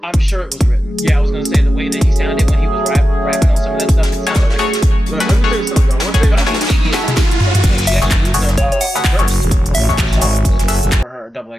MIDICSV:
0, 0, Header, 1, 8, 480
1, 0, Start_track
1, 0, Key_signature, 3, "minor"
1, 0, Tempo, 468750
1, 140, Time_signature, 4, 2, 24, 8
1, 11291, End_track
2, 0, Start_track
2, 0, Title_t, "Synth bell"
2, 0, Program_c, 0, 98
2, 8060, Note_on_c, 0, 76, 84
2, 8259, Note_off_c, 0, 76, 0
2, 8782, Note_on_c, 0, 73, 84
2, 8876, Note_off_c, 0, 73, 0
2, 8929, Note_on_c, 0, 73, 75
2, 8988, Note_off_c, 0, 73, 0
2, 9020, Note_on_c, 0, 78, 86
2, 9115, Note_off_c, 0, 78, 0
2, 9168, Note_on_c, 0, 78, 69
2, 9227, Note_off_c, 0, 78, 0
2, 9979, Note_on_c, 0, 76, 80
2, 10663, Note_off_c, 0, 76, 0
2, 11291, End_track
3, 0, Start_track
3, 0, Title_t, "Ambient pad"
3, 0, Program_c, 1, 92
3, 7821, Note_on_c, 1, 66, 80
3, 7938, Note_on_c, 1, 73, 86
3, 8991, Note_on_c, 1, 80, 86
3, 11291, Note_off_c, 1, 66, 0
3, 11291, Note_off_c, 1, 73, 0
3, 11291, Note_off_c, 1, 80, 0
3, 11291, End_track
4, 0, Start_track
4, 0, Title_t, "Synth stab"
4, 0, Program_c, 2, 62
4, 4368, Note_on_c, 2, 57, 90
4, 4368, Note_on_c, 2, 66, 82
4, 4369, Note_on_c, 2, 68, 85
4, 4369, Note_on_c, 2, 73, 103
4, 4521, Note_off_c, 2, 57, 0
4, 4521, Note_off_c, 2, 66, 0
4, 4521, Note_off_c, 2, 68, 0
4, 4521, Note_off_c, 2, 73, 0
4, 4700, Note_on_c, 2, 57, 90
4, 4700, Note_on_c, 2, 66, 78
4, 4700, Note_on_c, 2, 68, 85
4, 4700, Note_on_c, 2, 73, 104
4, 4831, Note_off_c, 2, 57, 0
4, 4831, Note_off_c, 2, 66, 0
4, 4831, Note_off_c, 2, 68, 0
4, 4831, Note_off_c, 2, 73, 0
4, 5328, Note_on_c, 2, 57, 76
4, 5328, Note_on_c, 2, 66, 69
4, 5328, Note_on_c, 2, 71, 83
4, 5329, Note_on_c, 2, 68, 70
4, 5481, Note_off_c, 2, 57, 0
4, 5481, Note_off_c, 2, 66, 0
4, 5481, Note_off_c, 2, 68, 0
4, 5481, Note_off_c, 2, 71, 0
4, 5569, Note_on_c, 2, 57, 94
4, 5569, Note_on_c, 2, 66, 82
4, 5569, Note_on_c, 2, 68, 86
4, 5569, Note_on_c, 2, 73, 102
4, 5650, Note_off_c, 2, 57, 0
4, 5650, Note_off_c, 2, 66, 0
4, 5650, Note_off_c, 2, 68, 0
4, 5650, Note_off_c, 2, 73, 0
4, 6288, Note_on_c, 2, 57, 94
4, 6288, Note_on_c, 2, 66, 84
4, 6288, Note_on_c, 2, 73, 99
4, 6289, Note_on_c, 2, 68, 83
4, 6369, Note_off_c, 2, 57, 0
4, 6369, Note_off_c, 2, 66, 0
4, 6369, Note_off_c, 2, 73, 0
4, 6370, Note_off_c, 2, 68, 0
4, 6620, Note_on_c, 2, 57, 70
4, 6620, Note_on_c, 2, 66, 66
4, 6620, Note_on_c, 2, 68, 66
4, 6620, Note_on_c, 2, 73, 84
4, 6806, Note_off_c, 2, 57, 0
4, 6806, Note_off_c, 2, 66, 0
4, 6806, Note_off_c, 2, 68, 0
4, 6806, Note_off_c, 2, 73, 0
4, 7100, Note_on_c, 2, 57, 97
4, 7100, Note_on_c, 2, 66, 91
4, 7100, Note_on_c, 2, 68, 89
4, 7100, Note_on_c, 2, 76, 107
4, 7809, Note_off_c, 2, 57, 0
4, 7809, Note_off_c, 2, 66, 0
4, 7809, Note_off_c, 2, 68, 0
4, 7809, Note_off_c, 2, 76, 0
4, 8208, Note_on_c, 2, 66, 86
4, 8209, Note_on_c, 2, 57, 89
4, 8209, Note_on_c, 2, 68, 84
4, 8209, Note_on_c, 2, 73, 103
4, 8361, Note_off_c, 2, 57, 0
4, 8361, Note_off_c, 2, 66, 0
4, 8361, Note_off_c, 2, 68, 0
4, 8361, Note_off_c, 2, 73, 0
4, 8541, Note_on_c, 2, 57, 90
4, 8541, Note_on_c, 2, 66, 83
4, 8541, Note_on_c, 2, 68, 83
4, 8541, Note_on_c, 2, 73, 96
4, 8671, Note_off_c, 2, 57, 0
4, 8671, Note_off_c, 2, 66, 0
4, 8671, Note_off_c, 2, 68, 0
4, 8671, Note_off_c, 2, 73, 0
4, 9169, Note_on_c, 2, 57, 75
4, 9169, Note_on_c, 2, 66, 69
4, 9169, Note_on_c, 2, 68, 67
4, 9169, Note_on_c, 2, 71, 83
4, 9321, Note_off_c, 2, 57, 0
4, 9321, Note_off_c, 2, 66, 0
4, 9321, Note_off_c, 2, 68, 0
4, 9321, Note_off_c, 2, 71, 0
4, 9409, Note_on_c, 2, 57, 93
4, 9409, Note_on_c, 2, 66, 88
4, 9409, Note_on_c, 2, 68, 88
4, 9409, Note_on_c, 2, 73, 103
4, 9490, Note_off_c, 2, 57, 0
4, 9490, Note_off_c, 2, 66, 0
4, 9490, Note_off_c, 2, 68, 0
4, 9490, Note_off_c, 2, 73, 0
4, 10128, Note_on_c, 2, 57, 90
4, 10128, Note_on_c, 2, 66, 81
4, 10128, Note_on_c, 2, 68, 89
4, 10128, Note_on_c, 2, 73, 105
4, 10209, Note_off_c, 2, 57, 0
4, 10209, Note_off_c, 2, 66, 0
4, 10209, Note_off_c, 2, 68, 0
4, 10209, Note_off_c, 2, 73, 0
4, 10460, Note_on_c, 2, 57, 77
4, 10460, Note_on_c, 2, 66, 68
4, 10460, Note_on_c, 2, 68, 67
4, 10461, Note_on_c, 2, 73, 82
4, 10646, Note_off_c, 2, 57, 0
4, 10646, Note_off_c, 2, 66, 0
4, 10646, Note_off_c, 2, 68, 0
4, 10646, Note_off_c, 2, 73, 0
4, 10939, Note_on_c, 2, 57, 98
4, 10939, Note_on_c, 2, 66, 86
4, 10939, Note_on_c, 2, 68, 90
4, 10939, Note_on_c, 2, 76, 109
4, 11291, Note_off_c, 2, 57, 0
4, 11291, Note_off_c, 2, 66, 0
4, 11291, Note_off_c, 2, 68, 0
4, 11291, Note_off_c, 2, 76, 0
4, 11291, End_track
5, 0, Start_track
5, 0, Title_t, "Analog synth pad"
5, 0, Program_c, 3, 89
5, 141, Note_on_c, 3, 68, 85
5, 142, Note_on_c, 3, 54, 73
5, 142, Note_on_c, 3, 57, 70
5, 142, Note_on_c, 3, 61, 72
5, 7780, Note_off_c, 3, 54, 0
5, 7780, Note_off_c, 3, 57, 0
5, 7780, Note_off_c, 3, 61, 0
5, 7780, Note_off_c, 3, 68, 0
5, 11291, End_track
6, 0, Start_track
6, 0, Title_t, "FM bass"
6, 0, Program_c, 4, 39
6, 7821, Note_on_c, 4, 30, 102
6, 8185, Note_off_c, 4, 30, 0
6, 8210, Note_on_c, 4, 30, 96
6, 8526, Note_off_c, 4, 30, 0
6, 8540, Note_on_c, 4, 30, 96
6, 8905, Note_off_c, 4, 30, 0
6, 9408, Note_on_c, 4, 30, 90
6, 9624, Note_off_c, 4, 30, 0
6, 9648, Note_on_c, 4, 28, 94
6, 9966, Note_off_c, 4, 28, 0
6, 9979, Note_on_c, 4, 33, 94
6, 10445, Note_off_c, 4, 33, 0
6, 10460, Note_on_c, 4, 32, 97
6, 10685, Note_off_c, 4, 32, 0
6, 10700, Note_on_c, 4, 30, 93
6, 10824, Note_off_c, 4, 30, 0
6, 10848, Note_on_c, 4, 30, 97
6, 11065, Note_off_c, 4, 30, 0
6, 11088, Note_on_c, 4, 30, 94
6, 11291, Note_off_c, 4, 30, 0
6, 11291, End_track
7, 0, Start_track
7, 0, Title_t, "Riser"
7, 0, Program_c, 5, 103
7, 3980, Note_on_c, 5, 60, 73
7, 7820, Note_off_c, 5, 60, 0
7, 11291, End_track
8, 0, Start_track
8, 0, Title_t, "Drums"
8, 140, Note_on_c, 9, 36, 101
8, 140, Note_on_c, 9, 42, 65
8, 243, Note_off_c, 9, 36, 0
8, 243, Note_off_c, 9, 42, 0
8, 288, Note_on_c, 9, 42, 36
8, 391, Note_off_c, 9, 42, 0
8, 529, Note_on_c, 9, 42, 51
8, 620, Note_on_c, 9, 36, 110
8, 621, Note_off_c, 9, 42, 0
8, 621, Note_on_c, 9, 42, 62
8, 723, Note_off_c, 9, 36, 0
8, 724, Note_off_c, 9, 42, 0
8, 1009, Note_on_c, 9, 42, 48
8, 1100, Note_on_c, 9, 36, 107
8, 1102, Note_off_c, 9, 42, 0
8, 1102, Note_on_c, 9, 42, 62
8, 1203, Note_off_c, 9, 36, 0
8, 1204, Note_off_c, 9, 42, 0
8, 1489, Note_on_c, 9, 42, 51
8, 1581, Note_on_c, 9, 36, 111
8, 1582, Note_off_c, 9, 42, 0
8, 1582, Note_on_c, 9, 42, 60
8, 1683, Note_off_c, 9, 36, 0
8, 1685, Note_off_c, 9, 42, 0
8, 1970, Note_on_c, 9, 42, 51
8, 2061, Note_on_c, 9, 36, 113
8, 2062, Note_off_c, 9, 42, 0
8, 2062, Note_on_c, 9, 42, 63
8, 2163, Note_off_c, 9, 36, 0
8, 2164, Note_off_c, 9, 42, 0
8, 2210, Note_on_c, 9, 42, 35
8, 2312, Note_off_c, 9, 42, 0
8, 2449, Note_on_c, 9, 36, 56
8, 2450, Note_on_c, 9, 42, 51
8, 2541, Note_off_c, 9, 36, 0
8, 2541, Note_off_c, 9, 42, 0
8, 2541, Note_on_c, 9, 36, 114
8, 2541, Note_on_c, 9, 42, 63
8, 2643, Note_off_c, 9, 36, 0
8, 2644, Note_off_c, 9, 42, 0
8, 2930, Note_on_c, 9, 42, 47
8, 3021, Note_on_c, 9, 36, 106
8, 3022, Note_off_c, 9, 42, 0
8, 3022, Note_on_c, 9, 42, 60
8, 3123, Note_off_c, 9, 36, 0
8, 3124, Note_off_c, 9, 42, 0
8, 3410, Note_on_c, 9, 42, 52
8, 3501, Note_off_c, 9, 42, 0
8, 3501, Note_on_c, 9, 36, 114
8, 3501, Note_on_c, 9, 42, 59
8, 3603, Note_off_c, 9, 36, 0
8, 3604, Note_off_c, 9, 42, 0
8, 3649, Note_on_c, 9, 42, 34
8, 3751, Note_off_c, 9, 42, 0
8, 3889, Note_on_c, 9, 42, 50
8, 3980, Note_on_c, 9, 36, 116
8, 3981, Note_off_c, 9, 42, 0
8, 3981, Note_on_c, 9, 42, 60
8, 4083, Note_off_c, 9, 36, 0
8, 4084, Note_off_c, 9, 42, 0
8, 4126, Note_on_c, 9, 38, 50
8, 4129, Note_on_c, 9, 42, 33
8, 4216, Note_off_c, 9, 42, 0
8, 4216, Note_on_c, 9, 42, 68
8, 4229, Note_off_c, 9, 38, 0
8, 4318, Note_off_c, 9, 42, 0
8, 4369, Note_on_c, 9, 42, 48
8, 4371, Note_on_c, 9, 38, 50
8, 4449, Note_off_c, 9, 42, 0
8, 4449, Note_on_c, 9, 42, 78
8, 4459, Note_off_c, 9, 38, 0
8, 4459, Note_on_c, 9, 38, 106
8, 4460, Note_on_c, 9, 36, 123
8, 4462, Note_off_c, 9, 42, 0
8, 4462, Note_on_c, 9, 42, 63
8, 4562, Note_off_c, 9, 38, 0
8, 4563, Note_off_c, 9, 36, 0
8, 4564, Note_off_c, 9, 42, 0
8, 4609, Note_on_c, 9, 38, 53
8, 4694, Note_on_c, 9, 42, 65
8, 4711, Note_off_c, 9, 38, 0
8, 4797, Note_off_c, 9, 42, 0
8, 4849, Note_on_c, 9, 42, 47
8, 4852, Note_on_c, 9, 38, 44
8, 4940, Note_on_c, 9, 36, 114
8, 4941, Note_off_c, 9, 42, 0
8, 4941, Note_on_c, 9, 42, 60
8, 4943, Note_off_c, 9, 42, 0
8, 4943, Note_on_c, 9, 42, 79
8, 4954, Note_off_c, 9, 38, 0
8, 5043, Note_off_c, 9, 36, 0
8, 5045, Note_off_c, 9, 42, 0
8, 5183, Note_on_c, 9, 42, 56
8, 5286, Note_off_c, 9, 42, 0
8, 5325, Note_on_c, 9, 38, 44
8, 5328, Note_on_c, 9, 42, 49
8, 5416, Note_off_c, 9, 38, 0
8, 5416, Note_on_c, 9, 38, 104
8, 5420, Note_off_c, 9, 42, 0
8, 5420, Note_on_c, 9, 36, 117
8, 5420, Note_on_c, 9, 42, 56
8, 5436, Note_off_c, 9, 42, 0
8, 5436, Note_on_c, 9, 42, 86
8, 5519, Note_off_c, 9, 38, 0
8, 5523, Note_off_c, 9, 36, 0
8, 5538, Note_off_c, 9, 42, 0
8, 5655, Note_on_c, 9, 42, 58
8, 5758, Note_off_c, 9, 42, 0
8, 5808, Note_on_c, 9, 42, 47
8, 5900, Note_off_c, 9, 42, 0
8, 5900, Note_on_c, 9, 36, 112
8, 5900, Note_on_c, 9, 42, 62
8, 5903, Note_off_c, 9, 42, 0
8, 5903, Note_on_c, 9, 42, 82
8, 6002, Note_off_c, 9, 36, 0
8, 6006, Note_off_c, 9, 42, 0
8, 6049, Note_on_c, 9, 42, 33
8, 6142, Note_on_c, 9, 38, 108
8, 6144, Note_off_c, 9, 42, 0
8, 6144, Note_on_c, 9, 42, 80
8, 6245, Note_off_c, 9, 38, 0
8, 6247, Note_off_c, 9, 42, 0
8, 6288, Note_on_c, 9, 36, 58
8, 6288, Note_on_c, 9, 42, 47
8, 6296, Note_on_c, 9, 38, 44
8, 6380, Note_off_c, 9, 36, 0
8, 6380, Note_off_c, 9, 42, 0
8, 6380, Note_on_c, 9, 36, 121
8, 6380, Note_on_c, 9, 42, 57
8, 6382, Note_off_c, 9, 42, 0
8, 6382, Note_on_c, 9, 42, 60
8, 6399, Note_off_c, 9, 38, 0
8, 6482, Note_off_c, 9, 36, 0
8, 6485, Note_off_c, 9, 42, 0
8, 6525, Note_on_c, 9, 42, 75
8, 6531, Note_on_c, 9, 38, 103
8, 6617, Note_off_c, 9, 38, 0
8, 6617, Note_on_c, 9, 38, 84
8, 6620, Note_off_c, 9, 42, 0
8, 6620, Note_on_c, 9, 42, 66
8, 6697, Note_off_c, 9, 42, 0
8, 6697, Note_on_c, 9, 42, 62
8, 6700, Note_off_c, 9, 38, 0
8, 6700, Note_on_c, 9, 38, 77
8, 6767, Note_off_c, 9, 42, 0
8, 6767, Note_on_c, 9, 42, 58
8, 6769, Note_off_c, 9, 42, 0
8, 6769, Note_on_c, 9, 42, 45
8, 6772, Note_off_c, 9, 38, 0
8, 6772, Note_on_c, 9, 38, 77
8, 6804, Note_off_c, 9, 42, 0
8, 6804, Note_on_c, 9, 42, 57
8, 6823, Note_off_c, 9, 38, 0
8, 6823, Note_on_c, 9, 38, 71
8, 6857, Note_off_c, 9, 42, 0
8, 6857, Note_on_c, 9, 42, 80
8, 6860, Note_off_c, 9, 38, 0
8, 6860, Note_off_c, 9, 42, 0
8, 6860, Note_on_c, 9, 36, 110
8, 6860, Note_on_c, 9, 38, 57
8, 6860, Note_on_c, 9, 42, 59
8, 6963, Note_off_c, 9, 36, 0
8, 6963, Note_off_c, 9, 38, 0
8, 6963, Note_off_c, 9, 42, 0
8, 7006, Note_on_c, 9, 38, 47
8, 7008, Note_on_c, 9, 48, 59
8, 7090, Note_off_c, 9, 38, 0
8, 7090, Note_on_c, 9, 38, 95
8, 7101, Note_off_c, 9, 38, 0
8, 7101, Note_on_c, 9, 38, 73
8, 7105, Note_on_c, 9, 42, 70
8, 7110, Note_off_c, 9, 48, 0
8, 7203, Note_off_c, 9, 38, 0
8, 7207, Note_off_c, 9, 42, 0
8, 7246, Note_on_c, 9, 38, 49
8, 7249, Note_on_c, 9, 42, 48
8, 7249, Note_on_c, 9, 47, 66
8, 7339, Note_off_c, 9, 38, 0
8, 7339, Note_off_c, 9, 42, 0
8, 7339, Note_on_c, 9, 38, 99
8, 7339, Note_on_c, 9, 42, 80
8, 7340, Note_on_c, 9, 36, 116
8, 7341, Note_off_c, 9, 38, 0
8, 7341, Note_off_c, 9, 42, 0
8, 7341, Note_on_c, 9, 38, 76
8, 7341, Note_on_c, 9, 42, 58
8, 7351, Note_off_c, 9, 47, 0
8, 7443, Note_off_c, 9, 36, 0
8, 7443, Note_off_c, 9, 38, 0
8, 7443, Note_off_c, 9, 42, 0
8, 7489, Note_on_c, 9, 42, 33
8, 7577, Note_off_c, 9, 42, 0
8, 7577, Note_on_c, 9, 42, 66
8, 7580, Note_on_c, 9, 45, 93
8, 7680, Note_off_c, 9, 42, 0
8, 7683, Note_off_c, 9, 45, 0
8, 7729, Note_on_c, 9, 42, 50
8, 7729, Note_on_c, 9, 45, 87
8, 7815, Note_off_c, 9, 42, 0
8, 7815, Note_on_c, 9, 42, 81
8, 7820, Note_on_c, 9, 36, 117
8, 7821, Note_off_c, 9, 42, 0
8, 7821, Note_on_c, 9, 42, 78
8, 7821, Note_on_c, 9, 49, 99
8, 7823, Note_on_c, 9, 82, 46
8, 7831, Note_off_c, 9, 45, 0
8, 7923, Note_off_c, 9, 36, 0
8, 7923, Note_off_c, 9, 42, 0
8, 7923, Note_off_c, 9, 49, 0
8, 7925, Note_off_c, 9, 82, 0
8, 7968, Note_on_c, 9, 38, 47
8, 7969, Note_on_c, 9, 42, 54
8, 7971, Note_on_c, 9, 82, 21
8, 8060, Note_off_c, 9, 42, 0
8, 8060, Note_on_c, 9, 42, 64
8, 8061, Note_on_c, 9, 46, 100
8, 8063, Note_off_c, 9, 82, 0
8, 8063, Note_on_c, 9, 82, 75
8, 8070, Note_off_c, 9, 38, 0
8, 8162, Note_off_c, 9, 42, 0
8, 8163, Note_off_c, 9, 46, 0
8, 8165, Note_off_c, 9, 82, 0
8, 8211, Note_on_c, 9, 38, 53
8, 8211, Note_on_c, 9, 82, 33
8, 8300, Note_on_c, 9, 36, 122
8, 8300, Note_on_c, 9, 42, 86
8, 8301, Note_off_c, 9, 42, 0
8, 8301, Note_on_c, 9, 42, 79
8, 8302, Note_off_c, 9, 38, 0
8, 8302, Note_on_c, 9, 38, 118
8, 8303, Note_off_c, 9, 82, 0
8, 8303, Note_on_c, 9, 82, 44
8, 8305, Note_on_c, 9, 39, 123
8, 8403, Note_off_c, 9, 36, 0
8, 8404, Note_off_c, 9, 42, 0
8, 8405, Note_off_c, 9, 38, 0
8, 8405, Note_off_c, 9, 82, 0
8, 8408, Note_off_c, 9, 39, 0
8, 8444, Note_on_c, 9, 38, 47
8, 8450, Note_on_c, 9, 42, 52
8, 8451, Note_on_c, 9, 82, 21
8, 8541, Note_off_c, 9, 42, 0
8, 8541, Note_on_c, 9, 42, 62
8, 8541, Note_on_c, 9, 46, 102
8, 8543, Note_off_c, 9, 82, 0
8, 8543, Note_on_c, 9, 82, 80
8, 8546, Note_off_c, 9, 38, 0
8, 8644, Note_off_c, 9, 42, 0
8, 8644, Note_off_c, 9, 46, 0
8, 8645, Note_off_c, 9, 82, 0
8, 8687, Note_on_c, 9, 38, 51
8, 8689, Note_on_c, 9, 42, 36
8, 8691, Note_on_c, 9, 82, 31
8, 8779, Note_off_c, 9, 42, 0
8, 8779, Note_on_c, 9, 42, 96
8, 8780, Note_on_c, 9, 36, 109
8, 8781, Note_off_c, 9, 42, 0
8, 8781, Note_on_c, 9, 42, 78
8, 8783, Note_off_c, 9, 82, 0
8, 8783, Note_on_c, 9, 82, 42
8, 8789, Note_off_c, 9, 38, 0
8, 8883, Note_off_c, 9, 36, 0
8, 8884, Note_off_c, 9, 42, 0
8, 8885, Note_off_c, 9, 82, 0
8, 8929, Note_on_c, 9, 42, 59
8, 8931, Note_on_c, 9, 82, 23
8, 9016, Note_off_c, 9, 42, 0
8, 9016, Note_on_c, 9, 42, 60
8, 9020, Note_on_c, 9, 46, 105
8, 9022, Note_off_c, 9, 82, 0
8, 9022, Note_on_c, 9, 82, 80
8, 9119, Note_off_c, 9, 42, 0
8, 9123, Note_off_c, 9, 46, 0
8, 9125, Note_off_c, 9, 82, 0
8, 9168, Note_on_c, 9, 38, 43
8, 9171, Note_on_c, 9, 82, 33
8, 9260, Note_on_c, 9, 36, 120
8, 9261, Note_on_c, 9, 46, 57
8, 9263, Note_off_c, 9, 82, 0
8, 9263, Note_on_c, 9, 82, 41
8, 9264, Note_on_c, 9, 42, 85
8, 9265, Note_off_c, 9, 38, 0
8, 9265, Note_on_c, 9, 38, 113
8, 9265, Note_on_c, 9, 39, 119
8, 9363, Note_off_c, 9, 36, 0
8, 9364, Note_off_c, 9, 46, 0
8, 9366, Note_off_c, 9, 82, 0
8, 9367, Note_off_c, 9, 42, 0
8, 9368, Note_off_c, 9, 38, 0
8, 9368, Note_off_c, 9, 39, 0
8, 9410, Note_on_c, 9, 42, 53
8, 9411, Note_on_c, 9, 82, 21
8, 9501, Note_off_c, 9, 42, 0
8, 9501, Note_on_c, 9, 42, 62
8, 9502, Note_on_c, 9, 46, 93
8, 9503, Note_off_c, 9, 82, 0
8, 9503, Note_on_c, 9, 82, 71
8, 9604, Note_off_c, 9, 42, 0
8, 9604, Note_off_c, 9, 46, 0
8, 9606, Note_off_c, 9, 82, 0
8, 9652, Note_on_c, 9, 82, 33
8, 9740, Note_on_c, 9, 36, 124
8, 9742, Note_on_c, 9, 42, 85
8, 9744, Note_off_c, 9, 82, 0
8, 9744, Note_on_c, 9, 82, 43
8, 9842, Note_off_c, 9, 36, 0
8, 9845, Note_off_c, 9, 42, 0
8, 9846, Note_off_c, 9, 82, 0
8, 9890, Note_on_c, 9, 42, 55
8, 9892, Note_on_c, 9, 82, 21
8, 9970, Note_off_c, 9, 42, 0
8, 9970, Note_on_c, 9, 42, 70
8, 9982, Note_on_c, 9, 46, 107
8, 9984, Note_off_c, 9, 82, 0
8, 9984, Note_on_c, 9, 82, 73
8, 10073, Note_off_c, 9, 42, 0
8, 10084, Note_off_c, 9, 46, 0
8, 10086, Note_off_c, 9, 82, 0
8, 10124, Note_on_c, 9, 38, 35
8, 10128, Note_on_c, 9, 36, 59
8, 10132, Note_on_c, 9, 82, 32
8, 10217, Note_on_c, 9, 42, 91
8, 10219, Note_off_c, 9, 38, 0
8, 10219, Note_on_c, 9, 38, 117
8, 10220, Note_off_c, 9, 36, 0
8, 10220, Note_on_c, 9, 36, 124
8, 10221, Note_off_c, 9, 42, 0
8, 10221, Note_on_c, 9, 42, 82
8, 10223, Note_off_c, 9, 82, 0
8, 10223, Note_on_c, 9, 82, 41
8, 10225, Note_on_c, 9, 39, 121
8, 10322, Note_off_c, 9, 36, 0
8, 10322, Note_off_c, 9, 38, 0
8, 10324, Note_off_c, 9, 42, 0
8, 10326, Note_off_c, 9, 82, 0
8, 10328, Note_off_c, 9, 39, 0
8, 10369, Note_on_c, 9, 42, 50
8, 10371, Note_on_c, 9, 38, 56
8, 10371, Note_on_c, 9, 82, 20
8, 10456, Note_off_c, 9, 42, 0
8, 10456, Note_on_c, 9, 42, 62
8, 10462, Note_on_c, 9, 46, 113
8, 10463, Note_off_c, 9, 82, 0
8, 10463, Note_on_c, 9, 82, 79
8, 10473, Note_off_c, 9, 38, 0
8, 10558, Note_off_c, 9, 42, 0
8, 10564, Note_off_c, 9, 46, 0
8, 10566, Note_off_c, 9, 82, 0
8, 10610, Note_on_c, 9, 42, 35
8, 10611, Note_on_c, 9, 82, 30
8, 10700, Note_on_c, 9, 36, 114
8, 10701, Note_off_c, 9, 42, 0
8, 10701, Note_on_c, 9, 42, 76
8, 10703, Note_off_c, 9, 82, 0
8, 10703, Note_on_c, 9, 82, 41
8, 10704, Note_off_c, 9, 42, 0
8, 10704, Note_on_c, 9, 42, 84
8, 10802, Note_off_c, 9, 36, 0
8, 10805, Note_off_c, 9, 82, 0
8, 10806, Note_off_c, 9, 42, 0
8, 10846, Note_on_c, 9, 38, 48
8, 10849, Note_on_c, 9, 42, 54
8, 10850, Note_on_c, 9, 82, 22
8, 10941, Note_on_c, 9, 46, 105
8, 10943, Note_off_c, 9, 38, 0
8, 10943, Note_off_c, 9, 42, 0
8, 10943, Note_off_c, 9, 82, 0
8, 10943, Note_on_c, 9, 38, 41
8, 10943, Note_on_c, 9, 42, 64
8, 10943, Note_on_c, 9, 82, 74
8, 11043, Note_off_c, 9, 46, 0
8, 11045, Note_off_c, 9, 38, 0
8, 11045, Note_off_c, 9, 42, 0
8, 11045, Note_off_c, 9, 82, 0
8, 11088, Note_on_c, 9, 42, 34
8, 11090, Note_on_c, 9, 82, 31
8, 11179, Note_off_c, 9, 42, 0
8, 11179, Note_on_c, 9, 42, 92
8, 11180, Note_off_c, 9, 42, 0
8, 11180, Note_on_c, 9, 36, 121
8, 11180, Note_on_c, 9, 42, 80
8, 11182, Note_off_c, 9, 82, 0
8, 11182, Note_on_c, 9, 82, 43
8, 11184, Note_on_c, 9, 39, 115
8, 11185, Note_on_c, 9, 38, 106
8, 11282, Note_off_c, 9, 36, 0
8, 11282, Note_off_c, 9, 42, 0
8, 11284, Note_off_c, 9, 82, 0
8, 11286, Note_off_c, 9, 39, 0
8, 11287, Note_off_c, 9, 38, 0
8, 11291, End_track
0, 0, End_of_file